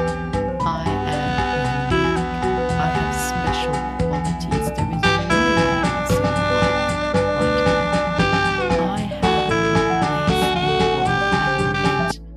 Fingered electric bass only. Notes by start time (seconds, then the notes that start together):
Already playing: E2
0.33 G2
0.60 D2
0.86 G2
1.90 E2
2.42 B1
2.69 E2
2.95 D2
3.99 E2
4.52 D2
4.78 A1
5.05 G1
5.31 D2
6.09 G1
7.14 G1
7.39 D2
8.19 G1
9.23 D2
9.48 A1
10.28 D2
11.32 C2
11.58 G2